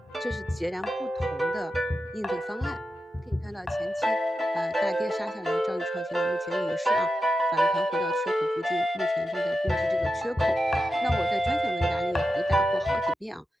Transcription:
0.15 0.81 A4 medium
0.15 0.86 D5 medium
0.30 bombo low soft
0.48 bombo low medium
0.84 1.19 G4 medium
0.84 1.22 C5 medium
0.84 bombo rim soft
1.20 1.37 G4 medium
1.20 1.38 B4 medium
1.20 bombo low medium
1.39 1.72 G4 medium
1.39 1.74 B4 medium
1.74 2.24 B4 medium
1.74 2.29 D5 medium
1.74 bombo low soft
1.90 bombo low medium
2.24 2.60 G4 medium
2.24 bombo rim soft
2.29 2.61 B4 medium
2.61 3.65 F4 medium
2.61 bombo low medium
2.65 3.66 A4 medium
3.14 bombo low soft
3.32 bombo low medium
3.67 4.01 D5 medium
3.67 bombo rim soft
3.67 bombo low soft
4.02 4.38 E4 medium
4.02 4.38 A4 medium
4.02 4.38 C5 medium
4.02 4.38 E5 medium
4.02 4.37 E5 medium
4.02 4.39 A5 medium
4.39 4.57 E4 medium
4.39 4.57 A4 medium
4.39 4.56 E5 medium
4.39 4.76 E5 medium
4.39 4.55 A5 medium
4.57 4.73 E4 soft
4.57 4.73 A4 soft
4.57 4.74 A5 medium
4.74 5.09 E4 medium
4.74 5.09 A4 medium
4.74 5.09 C5 medium
4.74 4.93 D5 medium
4.74 5.08 E5 medium
4.74 5.10 A5 medium
4.92 5.08 C5 medium
5.08 5.27 E4 medium
5.08 5.16 A4 medium
5.08 5.26 A4 medium
5.08 5.27 E5 medium
5.08 5.26 A5 medium
5.27 5.45 E4 soft
5.27 5.44 A4 soft
5.27 5.45 A5 soft
5.45 5.78 A4 medium
5.45 5.79 C5 medium
5.45 5.80 F5 medium
5.80 5.98 A4 medium
5.80 6.06 C5 medium
5.80 5.96 C5 medium
5.80 5.95 F5 medium
5.97 6.13 C5 soft
5.97 6.14 F5 soft
6.08 6.16 D5 medium
6.14 6.49 A4 medium
6.14 6.50 C5 medium
6.14 6.53 C5 medium
6.14 6.51 F5 medium
6.50 6.68 A4 medium
6.50 6.68 C5 medium
6.50 6.85 D5 medium
6.50 6.67 F5 medium
6.69 6.85 C5 soft
6.69 6.85 F5 soft
6.85 7.21 G4 medium
6.85 7.21 B4 medium
6.85 7.21 D5 medium
6.85 7.19 E5 loud
6.85 7.21 G5 medium
6.85 7.22 B5 medium
7.21 7.39 B4 medium
7.21 7.39 D5 medium
7.21 7.54 E5 loud
7.21 7.39 G5 medium
7.21 7.39 B5 medium
7.40 7.56 B4 soft
7.40 7.57 D5 soft
7.40 7.57 B5 medium
7.57 7.92 G4 medium
7.57 7.92 B4 medium
7.57 7.73 D5 medium
7.57 7.92 D5 medium
7.57 7.91 G5 medium
7.57 7.93 B5 medium
7.74 7.91 D5 medium
7.91 8.24 B4 medium
7.91 8.10 B4 medium
7.91 8.10 D5 medium
7.91 8.10 G5 medium
7.91 8.09 B5 medium
8.10 8.26 B4 soft
8.10 8.26 D5 soft
8.10 8.28 B5 soft
8.27 8.60 A4 medium
8.27 8.62 A4 medium
8.27 8.62 D5 medium
8.27 8.63 F5 medium
8.63 8.81 A4 medium
8.63 8.81 D5 medium
8.63 8.96 F5 loud
8.63 8.79 F5 medium
8.80 8.98 D5 soft
8.80 8.98 F5 soft
8.99 9.32 A4 medium
8.99 9.33 D5 medium
8.99 9.26 E5 loud
8.99 9.33 F5 medium
9.26 9.36 E5 medium
9.33 9.51 A4 medium
9.33 9.52 D5 medium
9.33 9.72 D5 medium
9.33 9.51 F5 medium
9.52 9.69 D5 soft
9.52 9.69 F5 soft
9.67 10.04 E4 medium
9.67 10.04 A4 medium
9.67 10.04 C5 medium
9.67 10.03 E5 medium
9.67 10.05 E5 medium
9.67 10.05 A5 medium
9.67 bombo low medium
10.03 10.22 E4 medium
10.03 10.21 A4 medium
10.03 10.22 E5 medium
10.03 10.20 A5 medium
10.03 bombo low soft
10.21 10.39 E4 soft
10.21 10.39 A4 soft
10.21 10.39 A5 medium
10.37 10.75 E4 medium
10.37 10.75 A4 medium
10.37 10.75 C5 medium
10.37 10.55 E5 medium
10.37 10.74 E5 medium
10.37 10.75 A5 medium
10.37 bombo low medium
10.56 10.92 G5 medium
10.73 10.93 E4 medium
10.73 10.93 A4 medium
10.73 10.93 E5 medium
10.73 10.93 A5 medium
10.73 bombo rim medium
10.73 bombo low medium
10.90 12.15 F5 loud
10.90 11.11 A5 soft
10.95 11.11 E4 soft
10.95 11.10 A4 soft
11.09 11.45 A4 medium
11.09 11.46 C5 medium
11.09 11.46 F5 medium
11.09 bombo low medium
11.46 11.64 A4 medium
11.46 11.64 C5 medium
11.46 11.63 F5 medium
11.46 bombo low soft
11.65 11.81 C5 soft
11.65 11.82 F5 medium
11.81 12.16 A4 medium
11.81 12.17 C5 medium
11.81 12.17 F5 medium
11.81 bombo low medium
12.13 12.86 D5 loud
12.13 bombo rim medium
12.13 bombo low medium
12.17 12.35 A4 medium
12.17 12.35 C5 medium
12.17 12.33 F5 medium
12.34 12.51 C5 soft
12.34 12.52 F5 medium
12.50 12.87 G4 medium
12.50 12.87 B4 medium
12.50 12.88 D5 medium
12.50 12.87 G5 medium
12.50 12.88 B5 medium
12.50 bombo low medium
12.84 13.01 E5 medium
12.84 13.05 G5 medium
12.84 bombo low soft
12.88 13.05 B4 medium
12.88 13.06 D5 medium
12.88 13.05 B5 medium
13.01 13.14 E5 medium
13.06 13.14 B4 soft
13.06 13.14 D5 soft
13.06 13.14 B5 medium

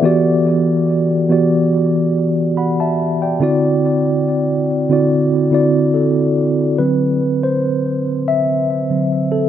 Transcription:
0.00 0.90 E3 loud
0.00 0.90 B3 medium
0.00 0.91 F#4 medium
0.00 0.24 A4 medium
0.04 0.91 G4 medium
0.04 0.92 D5 loud
1.29 2.46 E3 medium
1.29 2.47 B3 medium
1.29 2.47 F#4 medium
1.29 2.48 G4 medium
1.29 2.48 D5 medium
2.57 2.79 F#5 medium
2.57 2.78 B5 medium
2.80 3.20 E5 medium
2.80 3.20 A5 medium
3.22 3.42 D5 medium
3.22 3.62 G5 medium
3.40 4.44 D3 loud
3.40 4.44 C4 medium
3.40 4.45 E4 medium
3.40 4.45 F#4 loud
3.40 4.45 D5 loud
4.89 5.33 D3 medium
4.89 5.34 C4 medium
4.89 5.34 E4 medium
4.89 5.35 F#4 medium
4.89 5.35 D5 medium
5.51 6.39 D3 medium
5.51 6.39 C4 medium
5.51 6.40 E4 medium
5.51 6.40 F#4 medium
5.51 6.41 D5 medium
5.94 6.75 A4 medium
6.79 8.01 D3 medium
6.79 8.02 F#3 medium
6.79 8.02 C4 medium
6.79 7.46 B4 medium
7.43 8.31 C5 medium
8.28 9.35 E5 loud
8.90 9.28 D3 medium
8.90 9.29 F#3 soft
8.90 9.29 C4 medium
9.32 9.48 A4 medium

